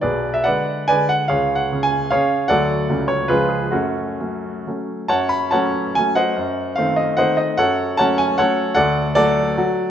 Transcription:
<<
  \new Staff \with { instrumentName = "Grand piano" } { \time 3/4 \key fis \minor \tempo 4 = 146 << { d''8. e''16 fis''4 gis''8 fis''8 | \tuplet 3/2 { eis''4 fis''8~ fis''8 gis''4 } eis''4 | fis''4. cis''8 \tuplet 3/2 { b'8. gis'8 gis'16 } | fis'2 r4 |
a''8 b''8 a''4 gis''8 fis''8~ | fis''4 eis''8 dis''8 fis''8 dis''8 | fis''4 a''8 gis''8 fis''4 | fis''4 d''2 | } \\ { <gis' b'>8. r16 <b' d''>4 <b' d''>8 r8 | <gis' cis''>8 r4. <gis' cis''>4 | <a' d''>4. r8 <eis' gis'>8 r8 | <a cis'>2 r4 |
<cis'' fis''>8 r8 <cis'' fis''>4 r8 <bis' dis''>8~ | <bis' dis''>4 r4 <c'' dis''>8 r8 | <a' cis''>4 <cis'' fis''>8 r8 <a' cis''>4 | <a' d''>4 <fis' a'>2 | } >> }
  \new Staff \with { instrumentName = "Grand piano" } { \clef bass \time 3/4 \key fis \minor b,,4 <d gis gis'>4 <d gis gis'>4 | cis,4 <cis cis' gis'>4 <cis cis'>4 | <d, fis a fis'>4 <cis, fis a cis'>4 <cis, eis gis cis'>4 | fis,4 <fis a cis'>4 <fis a cis'>4 |
fis,4 <fis a cis'>4 <fis a cis'>4 | fis,4 <dis a c'>4 <dis a c'>4 | fis,4 <fis a cis'>4 <fis a cis'>4 | d,4 <fis a>4 <fis a fis'>4 | }
>>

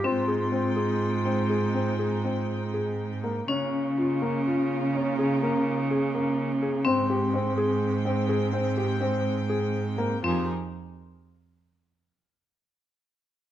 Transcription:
<<
  \new Staff \with { instrumentName = "Clarinet" } { \time 7/4 \key f \minor \tempo 4 = 124 f'1. r4 | r1. r4 | r1. r4 | r1. r4 | }
  \new Staff \with { instrumentName = "String section" } { \time 7/4 \key f \minor <aes ees' g''>1.~ <aes ees' g''>4 | <des bes ees' f'>1.~ <des bes ees' f'>4 | <aes c' g''>1.~ <aes c' g''>4 | <f ees' g' aes' bes'>8 r1. r8 | }
  \new Staff \with { instrumentName = "Felt piano" } { \time 7/4 \key f \minor c'8 aes'8 c'8 aes'4 c'8 aes'8 c'8 aes'8 c'4 aes'4 bes8 | des'4 f'8 bes8 f'4 des'8 aes'8 bes4 aes'8 bes4 aes'8 | c'8 g'8 c'8 aes'4 c'8 aes'8 c'8 g'8 c'4 aes'4 bes8 | f'8 r1. r8 | }
  \new Staff \with { instrumentName = "Vibraphone" } { \time 7/4 \key f \minor c'1.~ c'8 r8 | des'1.~ des'4 | c'1.~ c'4 | c'8 r1. r8 | }
  \new Staff \with { instrumentName = "Cello" } { \clef bass \time 7/4 \key f \minor aes,1.~ aes,4 | des1.~ des4 | aes,1.~ aes,4 | f,8 r1. r8 | }
>>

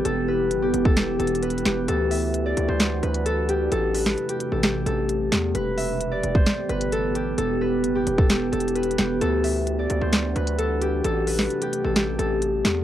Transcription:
<<
  \new Staff \with { instrumentName = "Harp" } { \time 4/4 \key e \minor \tempo 4 = 131 a'8 b'8. g'8 a'16 g'8 a'8 b'8 g'8 | a'8 e''8. d''8 c''16 r8 b'8 a'8 g'8 | a'8 b'8. g'8 a'16 g'8 a'4. | b'8 e''8. d''8 c''16 r8 b'8 a'8 g'8 |
a'8 b'8. g'8 a'16 g'8 a'8 b'8 g'8 | a'8 e''8. d''8 c''16 r8 b'8 a'8 g'8 | a'8 b'8. g'8 a'16 g'8 a'4. | }
  \new Staff \with { instrumentName = "Ambient pad" } { \time 4/4 \key e \minor << { g'1 | fis'1 | g'1~ | g'1~ |
g'1 | fis'1 | g'1 | } \\ { <e b>1 | <e d'>1 | <c a>1 | <e b>1~ |
<e b>1 | <e d'>1 | <c a>1 | } >> }
  \new Staff \with { instrumentName = "808-style bass" } { \clef bass \time 4/4 \key e \minor e,,4 fis,,8 e,,4 e,,4 e,,8 | d,4. d,16 d,8. d,4. | a,,4 r8. a,,8. a,,4 e,8 | e,,4. e,,8 r8 g,,4. |
e,,4 fis,,8 e,,4 e,,4 e,,8 | d,4. d,16 d,8. d,4. | a,,4 r8. a,,8. a,,4 e,8 | }
  \new DrumStaff \with { instrumentName = "Drums" } \drummode { \time 4/4 hh4 hh8 hh16 bd16 \tuplet 3/2 { <hh sn>16 r16 r16 hh16 hh16 hh16 hh16 hh16 hh16 <hh sn>16 r16 r16 } | hh8 hho8 hh8 hh8 <hh sn>8 hh16 hh16 hh8 hh8 | hh8 hho16 sn16 hh16 hh16 hh8 <hh sn>8 hh8 hh8 <hh sn>8 | hh8 hho8 hh8 hh16 bd16 <hh sn>8 hh16 hh16 hh8 hh8 |
hh4 hh8 hh16 bd16 \tuplet 3/2 { <hh sn>16 r16 r16 hh16 hh16 hh16 hh16 hh16 hh16 <hh sn>16 r16 r16 } | hh8 hho8 hh8 hh8 <hh sn>8 hh16 hh16 hh8 hh8 | hh8 hho16 sn16 hh16 hh16 hh8 <hh sn>8 hh8 hh8 <hh sn>8 | }
>>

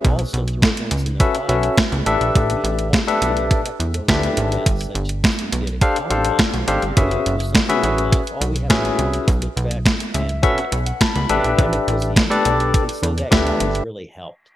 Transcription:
<<
  \new Staff \with { instrumentName = "Tine electric piano" } { \time 4/4 \key a \mixolydian \tempo 4 = 104 << { r1 | r1 | r1 | r1 |
r4. e''8 fis''8 r16 fis''16 <a'' b''>16 b''8 r16 | r1 | } \\ { r2 <cis' fis' a' b' e''>16 r16 <cis' fis' a' b' e''>8 r8 <d' g' a' b' e''>8~ | <d' g' a' b' e''>4 r16 <d' g' a' b' e''>4 r8. <d' g' a' b' e''>4 | r2 <d' g' a' c'' f''>16 r16 <d' g' a' c'' f''>8 r8 <d' g' a' c'' f''>16 r16 | <cis' fis' gis' b' e''>8. r8 <cis' fis' gis' b' e''>4 r8. <cis' fis' gis' b' e''>4 |
r2 <cis' fis' a' b' e''>16 r4 r16 <d' g' a' b' e''>8~ | <d' g' a' b' e''>4 r16 <d' g' a' b' d''>4 r8. <d' g' a' b' e''>4 | } >> }
  \new Staff \with { instrumentName = "Analog synth bass" } { \clef bass \time 4/4 \key a \mixolydian b,,8 b,,8. r16 cis,8. r16 b,,8 r16 cis,16 a,,16 ais,,16 | a,,8 a,,8. r16 b,,8. r16 e,8 d,8 gis,,8 | g,,8 g,,8. r16 b,,8. r16 a,,8 r16 b,,16 gis,,16 g,,16 | fis,,8 fis,,8. r16 a,,8. r16 b,,8 a,,8 bis,,8 |
b,,8 b,,8. r16 cis,8. r16 b,,8 r16 cis,16 a,,16 ais,,16 | a,,8 a,,8. r16 b,,8. r16 e,8 d,8 g,,8 | }
  \new DrumStaff \with { instrumentName = "Drums" } \drummode { \time 4/4 <hh bd>16 hh16 hh16 hh16 <hh bd sn>16 hh16 hh16 hh16 <hh bd>16 hh16 hh16 hh16 <hh bd sn>16 hh16 hh16 hh16 | <hh bd>16 hh16 hh16 hh16 <hh bd sn>16 hh16 hh16 hh16 <hh bd>16 hh16 hh16 hh16 <hh bd sn>16 hh16 hh16 hh16 | <hh bd>16 hh16 hh16 hh16 <hh bd sn>16 hh16 hh16 hh16 <hh bd>16 hh16 hh16 hh16 <hh bd sn>16 hh16 hh16 hh16 | <hh bd>16 hh16 hh16 hh16 <hh bd sn>16 hh16 hh16 hh16 <hh bd>16 hh16 hh16 hh16 <hh bd sn>16 hh16 hh16 hh16 |
<hh bd>16 hh16 hh16 hh16 <hh bd sn>16 hh16 hh16 hh16 <hh bd>16 hh16 hh16 hh16 <hh bd sn>16 hh16 hh16 hh16 | <hh bd>16 hh16 hh16 hh16 <hh bd sn>16 hh16 hh16 hh16 <hh bd>16 hh16 hh16 hh16 <hh bd sn>16 hh16 hh16 hh16 | }
>>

